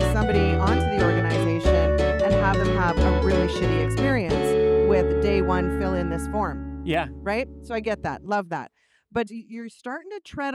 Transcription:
Already playing: B1
0.00 B2 F#3 A3 D4 F#4 D5
0.21 B4 F#5
0.31 E2 E3 B3 D4
0.36 G4
0.66 E3 B3 D4 G4 B4 G5
0.97 A1 C#3 E3 A3 C#4 G4 A4 F#5
1.30 C#3 E3 A3 C#4 E4 G4
1.34 C#5
1.63 D2 D3 F#3 A3 C#4 F#4 D5
1.98 D3 F#3 A3 C#4 F#4 A4 E5
2.19 F#4 D5
2.30 A1 D3 F#3 A3 C#4 F#4 D5
2.53 F#4 C#5
2.64 D3 F#3 A3 C#4 F#4
2.86 D4 B4
2.97 D2 D3 F#3 A3 C#4 D4 F#4
3.01 B4
3.20 C#4 A4
3.30 D3 F#3 A3 C#4 D4 F#4
3.34 B4
3.53 F#4 C#5
3.62 A1 D3 F#3 A3 C#4 F#4
3.97 D3 F#3 A3 C#4 F#4
4.29 D2 D3 F#3 A3 C#4 A4
4.33 F#4

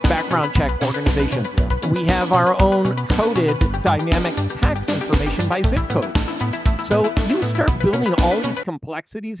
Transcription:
0.04 B1 B3, kick, snare, closed hi-hat
0.17 B4, closed hi-hat
0.31 B2 C#4, closed hi-hat
0.43 B4, closed hi-hat
0.55 B1 B3, kick, closed hi-hat
0.69 B4, closed hi-hat
0.81 B2 C#4, snare, closed hi-hat
0.94 B4, closed hi-hat
1.06 B1 B3, kick, snare, closed hi-hat
1.19 B4, closed hi-hat
1.32 B2 C#4, closed hi-hat
1.44 B4, closed hi-hat
1.57 B1 B3, kick, closed hi-hat
1.70 B4, kick, closed hi-hat
1.82 B2 C#4, closed hi-hat
1.96 B4, closed hi-hat
2.08 B1 B3, kick, snare, closed hi-hat
2.21 B4, closed hi-hat
2.33 B2 C#4, closed hi-hat
2.47 B4, closed hi-hat
2.59 B1 B3, kick, closed hi-hat
2.72 B4, closed hi-hat
2.85 B2 C#4, closed hi-hat
2.97 B4, closed hi-hat
3.10 B1 B3, kick, snare, closed hi-hat
3.23 B4, closed hi-hat
3.35 B2 C#4, closed hi-hat
3.48 B4, closed hi-hat
3.61 G1 B3, kick, closed hi-hat
3.74 G4, closed hi-hat
3.86 G2 D4, closed hi-hat
3.99 G4, closed hi-hat
4.12 G1 B3, kick, snare, closed hi-hat
4.25 G4, closed hi-hat
4.37 G2 D4, closed hi-hat
4.50 G4, closed hi-hat
4.62 G1 B3, kick, closed hi-hat
4.76 G4, closed hi-hat
4.88 G2 D4, snare, closed hi-hat
5.01 G4, closed hi-hat
5.13 G1 B3, kick, snare, closed hi-hat
5.26 G4, closed hi-hat
5.39 G2 D4, closed hi-hat
5.52 G4, closed hi-hat
5.64 A1 A3, kick, closed hi-hat
5.77 E4, kick, closed hi-hat
5.90 A2 B3, closed hi-hat
6.02 E4, closed hi-hat
6.15 A1 A3, kick, snare, closed hi-hat
6.27 E4, closed hi-hat
6.40 A2 B3, closed hi-hat
6.53 E4, closed hi-hat
6.66 A1 A3, kick, closed hi-hat
6.79 E4, closed hi-hat
6.91 A2 B3, closed hi-hat
7.04 E4, closed hi-hat
7.17 A1 A3, kick, snare, closed hi-hat
7.30 E4, closed hi-hat
7.42 A2 B3, closed hi-hat
7.55 E4, closed hi-hat
7.68 B1 B3, kick, closed hi-hat
7.80 B4, closed hi-hat
7.93 B2 C#4, closed hi-hat
8.05 B4, closed hi-hat
8.18 B1 B3, kick, snare, closed hi-hat
8.31 B4, closed hi-hat
8.44 B2 C#4, closed hi-hat
8.56 B4, closed hi-hat

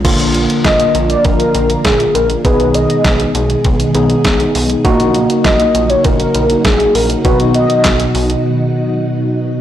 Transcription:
0.05 A#1 D3 F3 A#3 F4 A#4, kick, closed hi-hat, crash
0.20 closed hi-hat
0.35 closed hi-hat
0.50 closed hi-hat
0.65 A#1 D#5, kick, snare, closed hi-hat
0.80 closed hi-hat
0.95 A#1, closed hi-hat
1.10 D5, closed hi-hat
1.25 A#1 A#4, kick, closed hi-hat
1.40 closed hi-hat
1.55 A#1, closed hi-hat
1.70 closed hi-hat
1.84 A#1 G#4, kick, snare, closed hi-hat
2.00 closed hi-hat
2.15 A#1 A#4, closed hi-hat
2.30 closed hi-hat
2.44 B1 B2 D#3 G#3 B3 D#4 G#4 B4, kick, closed hi-hat
2.60 closed hi-hat
2.74 D#5, closed hi-hat
2.90 closed hi-hat
3.04 B1, kick, snare, closed hi-hat
3.20 closed hi-hat
3.35 B1, closed hi-hat
3.50 closed hi-hat
3.65 B1, kick, closed hi-hat
3.80 closed hi-hat
3.95 B1 B3 D#4 G#4, closed hi-hat
4.10 closed hi-hat
4.25 B1, kick, snare, closed hi-hat
4.40 closed hi-hat
4.55 B1, open hi-hat
4.70 closed hi-hat
4.85 A#1 C#3 F#3 A#3 D#4 F#4, kick, closed hi-hat
5.00 closed hi-hat
5.15 closed hi-hat
5.30 closed hi-hat
5.44 A#1 D#5, kick, snare, closed hi-hat
5.60 closed hi-hat
5.75 A#1, closed hi-hat
5.90 C#5, closed hi-hat
6.04 A#1 A#4, kick, closed hi-hat
6.20 closed hi-hat
6.35 A#1, closed hi-hat
6.50 closed hi-hat
6.65 A#1 G#4, kick, snare, closed hi-hat
6.80 closed hi-hat
6.95 A#1 A#4, open hi-hat
7.10 closed hi-hat
7.25 B1 B2 D#3 B3 D#4 F#4 B4, kick, closed hi-hat
7.40 closed hi-hat
7.54 D#5, closed hi-hat
7.70 closed hi-hat
7.84 B1, kick, snare, clap, closed hi-hat
8.00 closed hi-hat
8.15 B1, open hi-hat
8.30 closed hi-hat

